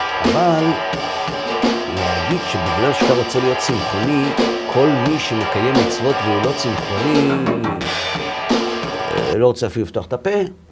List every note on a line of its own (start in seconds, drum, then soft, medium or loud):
0.24 snare loud
0.24 crash medium
0.58 crash medium
0.93 kick loud
0.93 crash medium
1.28 kick loud
1.28 crash medium
1.46 snare soft
1.62 snare loud
1.62 crash medium
1.97 crash medium
2.31 kick loud
2.31 crash medium
2.66 crash medium
3.00 snare loud
3.00 crash medium
3.35 crash medium
3.68 kick medium
3.68 crash medium
4.03 kick medium
4.03 crash medium
4.22 snare soft
4.37 snare loud
4.37 crash medium
4.72 crash medium
5.05 kick loud
5.05 crash medium
5.40 crash medium
5.75 snare loud
5.75 crash medium
6.10 crash medium
6.44 kick medium
6.44 crash medium
6.78 kick loud
6.78 crash medium
6.96 snare soft
7.13 snare medium
7.29 high tom medium
7.46 mid tom loud
7.64 floor tom loud
7.81 kick loud
7.81 crash loud
7.81 crash medium
8.15 kick loud
8.15 crash medium
8.49 snare loud
8.49 crash medium
8.68 snare soft
8.83 kick medium
8.83 crash medium
9.18 kick loud
9.18 crash medium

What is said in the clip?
אבל להגיד שבגלל שאתה רוצה להיות צמחוני, כל מי שמקיים מצוות והוא לא צמחוני, אה, לא רוצה אפילו לפתוח את הפה,